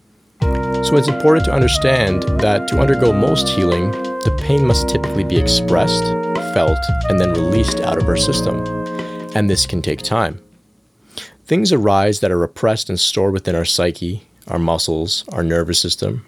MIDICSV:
0, 0, Header, 1, 5, 480
1, 0, Start_track
1, 0, Key_signature, -3, "minor"
1, 0, Tempo, 659341
1, 306, Time_signature, 4, 2, 24, 8
1, 9491, End_track
2, 0, Start_track
2, 0, Title_t, "Flugelhorn"
2, 0, Program_c, 0, 56
2, 310, Note_on_c, 0, 70, 104
2, 759, Note_off_c, 0, 70, 0
2, 784, Note_on_c, 0, 77, 97
2, 1275, Note_on_c, 0, 75, 98
2, 1286, Note_off_c, 0, 77, 0
2, 1470, Note_on_c, 0, 73, 63
2, 1481, Note_off_c, 0, 75, 0
2, 1508, Note_on_c, 0, 74, 91
2, 1519, Note_off_c, 0, 73, 0
2, 1723, Note_on_c, 0, 76, 69
2, 1734, Note_off_c, 0, 74, 0
2, 1755, Note_on_c, 0, 77, 96
2, 1766, Note_off_c, 0, 76, 0
2, 2243, Note_on_c, 0, 75, 100
2, 2254, Note_off_c, 0, 77, 0
2, 2485, Note_on_c, 0, 74, 88
2, 2496, Note_off_c, 0, 75, 0
2, 2723, Note_on_c, 0, 72, 90
2, 2734, Note_off_c, 0, 74, 0
2, 3194, Note_off_c, 0, 72, 0
2, 3212, Note_on_c, 0, 70, 81
2, 3890, Note_off_c, 0, 70, 0
2, 4172, Note_on_c, 0, 70, 105
2, 4644, Note_on_c, 0, 77, 105
2, 4655, Note_off_c, 0, 70, 0
2, 5115, Note_off_c, 0, 77, 0
2, 5121, Note_on_c, 0, 75, 105
2, 5358, Note_on_c, 0, 73, 99
2, 5369, Note_off_c, 0, 75, 0
2, 5983, Note_off_c, 0, 73, 0
2, 5987, Note_on_c, 0, 72, 88
2, 7481, Note_off_c, 0, 72, 0
2, 9491, End_track
3, 0, Start_track
3, 0, Title_t, "Vibraphone"
3, 0, Program_c, 1, 11
3, 294, Note_on_c, 1, 55, 69
3, 302, Note_on_c, 1, 60, 62
3, 305, Note_on_c, 1, 65, 62
3, 312, Note_on_c, 1, 70, 63
3, 318, Note_on_c, 1, 74, 74
3, 1068, Note_off_c, 1, 55, 0
3, 1072, Note_off_c, 1, 60, 0
3, 1073, Note_off_c, 1, 65, 0
3, 1077, Note_off_c, 1, 70, 0
3, 1080, Note_off_c, 1, 74, 0
3, 1493, Note_on_c, 1, 55, 66
3, 1499, Note_on_c, 1, 60, 62
3, 1508, Note_on_c, 1, 65, 64
3, 1513, Note_on_c, 1, 70, 63
3, 1517, Note_on_c, 1, 75, 71
3, 1906, Note_off_c, 1, 55, 0
3, 1909, Note_off_c, 1, 60, 0
3, 1913, Note_off_c, 1, 65, 0
3, 1916, Note_off_c, 1, 70, 0
3, 1918, Note_off_c, 1, 75, 0
3, 1968, Note_on_c, 1, 55, 67
3, 1975, Note_on_c, 1, 60, 57
3, 1981, Note_on_c, 1, 65, 59
3, 1985, Note_on_c, 1, 70, 59
3, 1993, Note_on_c, 1, 74, 72
3, 2180, Note_off_c, 1, 55, 0
3, 2183, Note_off_c, 1, 60, 0
3, 2187, Note_off_c, 1, 65, 0
3, 2189, Note_off_c, 1, 70, 0
3, 2193, Note_off_c, 1, 74, 0
3, 2206, Note_on_c, 1, 55, 67
3, 2214, Note_on_c, 1, 60, 64
3, 2220, Note_on_c, 1, 65, 61
3, 2227, Note_on_c, 1, 70, 66
3, 2231, Note_on_c, 1, 77, 73
3, 2984, Note_off_c, 1, 55, 0
3, 2988, Note_off_c, 1, 60, 0
3, 2991, Note_off_c, 1, 65, 0
3, 2995, Note_off_c, 1, 70, 0
3, 2996, Note_off_c, 1, 77, 0
3, 3421, Note_on_c, 1, 55, 69
3, 3423, Note_on_c, 1, 60, 61
3, 3426, Note_on_c, 1, 65, 61
3, 3436, Note_on_c, 1, 70, 66
3, 3442, Note_on_c, 1, 74, 76
3, 3830, Note_off_c, 1, 55, 0
3, 3831, Note_off_c, 1, 60, 0
3, 3833, Note_off_c, 1, 65, 0
3, 3837, Note_off_c, 1, 70, 0
3, 3840, Note_off_c, 1, 74, 0
3, 3894, Note_on_c, 1, 53, 90
3, 3894, Note_on_c, 1, 58, 81
3, 3904, Note_on_c, 1, 63, 78
3, 3911, Note_on_c, 1, 68, 81
3, 3916, Note_on_c, 1, 73, 98
3, 4681, Note_off_c, 1, 53, 0
3, 4681, Note_off_c, 1, 58, 0
3, 4686, Note_off_c, 1, 63, 0
3, 4690, Note_off_c, 1, 68, 0
3, 4692, Note_off_c, 1, 73, 0
3, 5338, Note_on_c, 1, 53, 66
3, 5341, Note_on_c, 1, 58, 67
3, 5348, Note_on_c, 1, 63, 64
3, 5353, Note_on_c, 1, 68, 64
3, 5362, Note_on_c, 1, 73, 78
3, 5748, Note_off_c, 1, 53, 0
3, 5750, Note_off_c, 1, 58, 0
3, 5753, Note_off_c, 1, 63, 0
3, 5756, Note_off_c, 1, 68, 0
3, 5760, Note_off_c, 1, 73, 0
3, 5818, Note_on_c, 1, 53, 64
3, 5822, Note_on_c, 1, 58, 60
3, 5828, Note_on_c, 1, 63, 59
3, 5837, Note_on_c, 1, 68, 59
3, 5839, Note_on_c, 1, 73, 73
3, 6025, Note_off_c, 1, 53, 0
3, 6027, Note_off_c, 1, 58, 0
3, 6030, Note_off_c, 1, 63, 0
3, 6035, Note_off_c, 1, 68, 0
3, 6035, Note_off_c, 1, 73, 0
3, 6061, Note_on_c, 1, 53, 68
3, 6066, Note_on_c, 1, 58, 64
3, 6070, Note_on_c, 1, 63, 64
3, 6076, Note_on_c, 1, 68, 64
3, 6085, Note_on_c, 1, 74, 61
3, 6130, Note_on_c, 1, 75, 78
3, 6136, Note_off_c, 1, 74, 0
3, 6831, Note_off_c, 1, 53, 0
3, 6834, Note_off_c, 1, 58, 0
3, 6836, Note_off_c, 1, 63, 0
3, 6839, Note_off_c, 1, 68, 0
3, 6866, Note_off_c, 1, 75, 0
3, 7259, Note_on_c, 1, 53, 79
3, 7267, Note_on_c, 1, 58, 75
3, 7272, Note_on_c, 1, 63, 73
3, 7279, Note_on_c, 1, 68, 75
3, 7281, Note_on_c, 1, 72, 87
3, 7669, Note_off_c, 1, 53, 0
3, 7673, Note_off_c, 1, 58, 0
3, 7675, Note_off_c, 1, 63, 0
3, 7679, Note_off_c, 1, 68, 0
3, 7680, Note_off_c, 1, 72, 0
3, 7746, Note_on_c, 1, 53, 79
3, 7748, Note_on_c, 1, 58, 69
3, 7759, Note_on_c, 1, 63, 70
3, 7763, Note_on_c, 1, 68, 72
3, 7765, Note_on_c, 1, 73, 83
3, 7949, Note_off_c, 1, 53, 0
3, 7950, Note_off_c, 1, 58, 0
3, 7955, Note_off_c, 1, 63, 0
3, 7958, Note_off_c, 1, 68, 0
3, 7959, Note_off_c, 1, 73, 0
3, 9491, End_track
4, 0, Start_track
4, 0, Title_t, "Fretless electric bass"
4, 0, Program_c, 2, 35
4, 308, Note_on_c, 2, 36, 100
4, 640, Note_off_c, 2, 36, 0
4, 1176, Note_on_c, 2, 38, 77
4, 1584, Note_off_c, 2, 38, 0
4, 1657, Note_on_c, 2, 38, 84
4, 1732, Note_off_c, 2, 38, 0
4, 1985, Note_on_c, 2, 35, 92
4, 2189, Note_off_c, 2, 35, 0
4, 2225, Note_on_c, 2, 36, 101
4, 2559, Note_off_c, 2, 36, 0
4, 3096, Note_on_c, 2, 38, 76
4, 3504, Note_off_c, 2, 38, 0
4, 3582, Note_on_c, 2, 38, 77
4, 3858, Note_off_c, 2, 38, 0
4, 3906, Note_on_c, 2, 34, 91
4, 4443, Note_off_c, 2, 34, 0
4, 5015, Note_on_c, 2, 34, 73
4, 5424, Note_off_c, 2, 34, 0
4, 5504, Note_on_c, 2, 36, 84
4, 5576, Note_off_c, 2, 36, 0
4, 5832, Note_on_c, 2, 33, 83
4, 6033, Note_off_c, 2, 33, 0
4, 6069, Note_on_c, 2, 34, 100
4, 6401, Note_off_c, 2, 34, 0
4, 6941, Note_on_c, 2, 36, 81
4, 7347, Note_off_c, 2, 36, 0
4, 7426, Note_on_c, 2, 36, 82
4, 7497, Note_off_c, 2, 36, 0
4, 9491, End_track
5, 0, Start_track
5, 0, Title_t, "Drums"
5, 307, Note_on_c, 9, 36, 113
5, 307, Note_on_c, 9, 42, 83
5, 380, Note_off_c, 9, 36, 0
5, 380, Note_off_c, 9, 42, 0
5, 463, Note_on_c, 9, 42, 31
5, 536, Note_off_c, 9, 42, 0
5, 543, Note_on_c, 9, 42, 61
5, 616, Note_off_c, 9, 42, 0
5, 703, Note_on_c, 9, 42, 42
5, 776, Note_off_c, 9, 42, 0
5, 787, Note_on_c, 9, 42, 75
5, 788, Note_on_c, 9, 37, 106
5, 860, Note_off_c, 9, 42, 0
5, 861, Note_off_c, 9, 37, 0
5, 932, Note_on_c, 9, 42, 31
5, 1005, Note_off_c, 9, 42, 0
5, 1018, Note_on_c, 9, 42, 72
5, 1019, Note_on_c, 9, 36, 75
5, 1091, Note_off_c, 9, 42, 0
5, 1092, Note_off_c, 9, 36, 0
5, 1174, Note_on_c, 9, 36, 97
5, 1179, Note_on_c, 9, 42, 53
5, 1247, Note_off_c, 9, 36, 0
5, 1252, Note_off_c, 9, 42, 0
5, 1262, Note_on_c, 9, 42, 76
5, 1335, Note_off_c, 9, 42, 0
5, 1423, Note_on_c, 9, 42, 31
5, 1496, Note_off_c, 9, 42, 0
5, 1507, Note_on_c, 9, 42, 80
5, 1580, Note_off_c, 9, 42, 0
5, 1655, Note_on_c, 9, 42, 51
5, 1657, Note_on_c, 9, 36, 79
5, 1728, Note_off_c, 9, 42, 0
5, 1730, Note_off_c, 9, 36, 0
5, 1741, Note_on_c, 9, 42, 87
5, 1744, Note_on_c, 9, 37, 96
5, 1814, Note_off_c, 9, 42, 0
5, 1816, Note_off_c, 9, 37, 0
5, 1981, Note_on_c, 9, 42, 53
5, 1986, Note_on_c, 9, 36, 87
5, 2053, Note_off_c, 9, 42, 0
5, 2059, Note_off_c, 9, 36, 0
5, 2134, Note_on_c, 9, 42, 43
5, 2207, Note_off_c, 9, 42, 0
5, 2221, Note_on_c, 9, 42, 88
5, 2293, Note_off_c, 9, 42, 0
5, 2380, Note_on_c, 9, 42, 35
5, 2453, Note_off_c, 9, 42, 0
5, 2458, Note_on_c, 9, 42, 58
5, 2530, Note_off_c, 9, 42, 0
5, 2620, Note_on_c, 9, 42, 43
5, 2693, Note_off_c, 9, 42, 0
5, 2706, Note_on_c, 9, 42, 76
5, 2708, Note_on_c, 9, 37, 101
5, 2779, Note_off_c, 9, 42, 0
5, 2780, Note_off_c, 9, 37, 0
5, 2859, Note_on_c, 9, 42, 32
5, 2864, Note_on_c, 9, 37, 34
5, 2931, Note_off_c, 9, 42, 0
5, 2937, Note_off_c, 9, 37, 0
5, 2944, Note_on_c, 9, 42, 75
5, 3017, Note_off_c, 9, 42, 0
5, 3095, Note_on_c, 9, 36, 93
5, 3103, Note_on_c, 9, 42, 49
5, 3168, Note_off_c, 9, 36, 0
5, 3176, Note_off_c, 9, 42, 0
5, 3188, Note_on_c, 9, 42, 75
5, 3193, Note_on_c, 9, 37, 34
5, 3260, Note_off_c, 9, 42, 0
5, 3266, Note_off_c, 9, 37, 0
5, 3344, Note_on_c, 9, 42, 29
5, 3416, Note_off_c, 9, 42, 0
5, 3420, Note_on_c, 9, 36, 91
5, 3426, Note_on_c, 9, 42, 78
5, 3493, Note_off_c, 9, 36, 0
5, 3499, Note_off_c, 9, 42, 0
5, 3577, Note_on_c, 9, 42, 53
5, 3650, Note_off_c, 9, 42, 0
5, 3665, Note_on_c, 9, 42, 86
5, 3667, Note_on_c, 9, 37, 98
5, 3738, Note_off_c, 9, 42, 0
5, 3740, Note_off_c, 9, 37, 0
5, 3903, Note_on_c, 9, 42, 58
5, 3905, Note_on_c, 9, 36, 100
5, 3976, Note_off_c, 9, 42, 0
5, 3978, Note_off_c, 9, 36, 0
5, 4059, Note_on_c, 9, 42, 43
5, 4132, Note_off_c, 9, 42, 0
5, 4141, Note_on_c, 9, 42, 84
5, 4214, Note_off_c, 9, 42, 0
5, 4304, Note_on_c, 9, 42, 35
5, 4377, Note_off_c, 9, 42, 0
5, 4383, Note_on_c, 9, 42, 60
5, 4456, Note_off_c, 9, 42, 0
5, 4538, Note_on_c, 9, 42, 42
5, 4611, Note_off_c, 9, 42, 0
5, 4626, Note_on_c, 9, 42, 81
5, 4627, Note_on_c, 9, 37, 102
5, 4699, Note_off_c, 9, 42, 0
5, 4700, Note_off_c, 9, 37, 0
5, 4774, Note_on_c, 9, 42, 33
5, 4847, Note_off_c, 9, 42, 0
5, 4859, Note_on_c, 9, 36, 80
5, 4860, Note_on_c, 9, 42, 73
5, 4932, Note_off_c, 9, 36, 0
5, 4932, Note_off_c, 9, 42, 0
5, 5014, Note_on_c, 9, 36, 88
5, 5014, Note_on_c, 9, 42, 51
5, 5087, Note_off_c, 9, 36, 0
5, 5087, Note_off_c, 9, 42, 0
5, 5104, Note_on_c, 9, 42, 76
5, 5176, Note_off_c, 9, 42, 0
5, 5264, Note_on_c, 9, 42, 32
5, 5337, Note_off_c, 9, 42, 0
5, 5348, Note_on_c, 9, 42, 74
5, 5421, Note_off_c, 9, 42, 0
5, 5500, Note_on_c, 9, 42, 56
5, 5501, Note_on_c, 9, 36, 81
5, 5573, Note_off_c, 9, 42, 0
5, 5574, Note_off_c, 9, 36, 0
5, 5591, Note_on_c, 9, 42, 88
5, 5593, Note_on_c, 9, 37, 102
5, 5663, Note_off_c, 9, 42, 0
5, 5665, Note_off_c, 9, 37, 0
5, 5824, Note_on_c, 9, 42, 56
5, 5831, Note_on_c, 9, 36, 90
5, 5897, Note_off_c, 9, 42, 0
5, 5904, Note_off_c, 9, 36, 0
5, 5981, Note_on_c, 9, 42, 47
5, 6054, Note_off_c, 9, 42, 0
5, 6068, Note_on_c, 9, 42, 87
5, 6141, Note_off_c, 9, 42, 0
5, 6305, Note_on_c, 9, 42, 59
5, 6378, Note_off_c, 9, 42, 0
5, 6460, Note_on_c, 9, 42, 45
5, 6533, Note_off_c, 9, 42, 0
5, 6547, Note_on_c, 9, 42, 81
5, 6549, Note_on_c, 9, 37, 109
5, 6620, Note_off_c, 9, 42, 0
5, 6621, Note_off_c, 9, 37, 0
5, 6697, Note_on_c, 9, 42, 31
5, 6702, Note_on_c, 9, 37, 34
5, 6770, Note_off_c, 9, 42, 0
5, 6775, Note_off_c, 9, 37, 0
5, 6783, Note_on_c, 9, 42, 77
5, 6856, Note_off_c, 9, 42, 0
5, 6938, Note_on_c, 9, 36, 94
5, 6941, Note_on_c, 9, 42, 55
5, 7011, Note_off_c, 9, 36, 0
5, 7014, Note_off_c, 9, 42, 0
5, 7027, Note_on_c, 9, 42, 76
5, 7100, Note_off_c, 9, 42, 0
5, 7184, Note_on_c, 9, 42, 32
5, 7257, Note_off_c, 9, 42, 0
5, 7272, Note_on_c, 9, 42, 74
5, 7344, Note_off_c, 9, 42, 0
5, 7425, Note_on_c, 9, 42, 50
5, 7498, Note_off_c, 9, 42, 0
5, 7505, Note_on_c, 9, 42, 84
5, 7578, Note_off_c, 9, 42, 0
5, 7654, Note_on_c, 9, 42, 34
5, 7662, Note_on_c, 9, 38, 77
5, 7727, Note_off_c, 9, 42, 0
5, 7735, Note_off_c, 9, 38, 0
5, 7744, Note_on_c, 9, 42, 58
5, 7817, Note_off_c, 9, 42, 0
5, 7898, Note_on_c, 9, 42, 44
5, 7902, Note_on_c, 9, 38, 81
5, 7971, Note_off_c, 9, 42, 0
5, 7975, Note_off_c, 9, 38, 0
5, 9491, End_track
0, 0, End_of_file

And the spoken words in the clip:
So it's important to understand that to undergo most healing, the pain must typically be expressed, felt, and then released out of our system. And this can take time. Things arise that are repressed and stored within our psyche, our muscles, our nervous system,